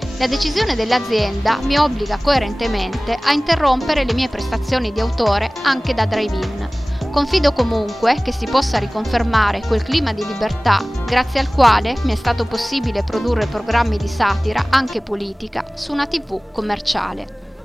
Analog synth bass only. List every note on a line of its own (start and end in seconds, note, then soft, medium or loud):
0.02 0.21 F1 loud
0.31 0.50 F1 loud
0.61 0.79 G#1 loud
1.33 1.42 C2 medium
1.62 1.72 F1 loud
1.91 2.01 G1 loud
2.06 2.15 D#1 loud
2.20 2.30 E1 medium
2.35 2.54 F1 loud
2.64 2.83 F1 loud
2.94 3.12 G1 medium
3.66 3.75 F1 loud
3.95 4.04 F1 medium
4.10 4.19 F2 loud
4.39 4.48 C2 loud
4.53 4.63 B1 loud
4.68 4.87 C2 loud
4.97 5.16 C2 loud
5.27 5.45 D#2 medium
5.99 6.08 G2 medium
6.28 6.38 A#1 medium
6.57 6.67 C2 loud
6.72 6.81 A#1 loud
6.87 6.96 B1 loud
7.01 7.20 C2 loud
7.30 7.49 C2 loud
7.59 7.78 D#2 medium
8.32 8.42 C2 loud
8.61 8.71 C2 medium
8.76 8.85 C3 loud
9.05 9.14 D2 loud
9.19 9.29 C#2 loud
9.34 9.53 D2 loud
9.63 9.82 D2 medium
9.92 10.11 F2 loud
10.65 10.74 G2 loud
10.94 11.04 A#1 medium
11.23 11.33 C2 loud
11.38 11.47 C2 loud
11.53 11.62 C#2 loud
11.67 11.86 D2 loud
11.96 12.15 D2 loud
12.25 12.44 F2 loud
12.98 13.08 D2 loud
13.27 13.37 D2 medium
13.42 13.51 D3 loud
13.71 13.80 D2 loud
13.85 13.95 D2 loud
14.00 14.19 D#2 loud
14.29 14.48 D#2 loud
14.59 14.77 F2 medium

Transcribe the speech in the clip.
La decisione dell'azienda mi obbliga coerentemente a interrompere le mie prestazioni di autore anche da drive-in. Confido comunque che si possa riconfermare quel clima di libertà grazie al quale mi è stato possibile produrre programmi di satira, anche politica, su una tv commerciale.